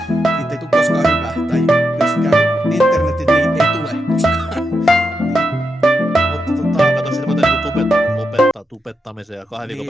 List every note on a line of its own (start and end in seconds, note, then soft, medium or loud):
0.00 0.25 E2 medium
0.08 0.21 E3 medium
0.08 0.22 G#3 medium
0.08 0.22 B3 medium
0.08 0.22 E4 medium
0.25 0.36 E5 medium
0.41 0.89 B2 medium
0.72 0.79 B3 medium
0.72 0.80 D4 medium
0.72 0.84 D5 medium
0.88 1.01 E3 medium
0.88 1.01 G#3 medium
0.88 1.02 B3 medium
0.88 1.02 E4 medium
1.05 1.52 E2 medium
1.05 1.50 E5 medium
1.36 1.43 B3 medium
1.36 1.44 E4 medium
1.52 1.65 E3 medium
1.52 1.65 G#3 medium
1.52 1.66 B3 medium
1.52 1.66 E4 medium
1.69 2.16 B2 medium
1.69 1.79 D5 medium
2.00 2.07 B3 medium
2.00 2.07 E4 medium
2.00 2.11 E5 medium
2.16 2.29 E3 medium
2.16 2.29 G#3 medium
2.16 2.29 B3 medium
2.16 2.30 E4 medium
2.32 2.80 A2 medium
2.32 2.43 D5 medium
2.64 2.77 E3 medium
2.64 2.77 A3 medium
2.64 2.77 C4 medium
2.64 2.78 E4 medium
2.80 2.91 C5 medium
2.96 3.44 E2 medium
3.27 3.34 C4 medium
3.27 3.35 E4 medium
3.27 3.39 D5 medium
3.43 3.56 E3 medium
3.43 3.57 A3 medium
3.43 3.57 C4 medium
3.43 3.57 E4 medium
3.60 4.08 A2 medium
3.60 4.05 E5 loud
3.91 3.98 C4 medium
3.91 3.99 D4 medium
4.07 4.20 E3 medium
4.07 4.21 A3 medium
4.07 4.21 C4 medium
4.07 4.21 E4 medium
4.24 4.72 E2 medium
4.24 4.69 E5 medium
4.55 4.62 C4 medium
4.55 4.63 E4 medium
4.71 4.84 E3 medium
4.71 4.85 A3 medium
4.71 4.85 C4 medium
4.71 4.85 E4 medium
4.88 5.35 F2 medium
4.88 4.98 F5 loud
5.19 5.32 F3 medium
5.19 5.32 A3 medium
5.19 5.33 C4 medium
5.19 5.33 D4 medium
5.36 5.46 E5 medium
5.52 5.99 C3 medium
5.83 5.89 C4 medium
5.83 5.90 D4 medium
5.83 5.94 D5 medium
5.99 6.12 F3 medium
5.99 6.12 A3 medium
5.99 6.12 C4 medium
5.99 6.13 D4 medium
6.15 6.63 F2 medium
6.15 6.60 E5 medium
6.47 6.53 C4 medium
6.47 6.54 D4 medium
6.63 6.76 F3 medium
6.63 6.76 A3 medium
6.63 6.76 C4 medium
6.63 6.77 D4 medium
6.79 7.27 C3 medium
6.79 7.24 D5 medium
7.10 7.17 C4 medium
7.10 7.18 D4 medium
7.26 7.40 F3 medium
7.26 7.40 A3 medium
7.26 7.40 C4 medium
7.26 7.40 D4 medium
7.43 7.91 D2 medium
7.43 7.54 E5 loud
7.74 7.87 F3 medium
7.74 7.88 A3 medium
7.74 7.88 D4 medium
7.74 7.88 E4 medium
7.91 8.02 D5 medium
8.07 8.51 A2 medium
8.38 8.45 D4 medium
8.38 8.46 F4 medium
8.38 8.49 C5 medium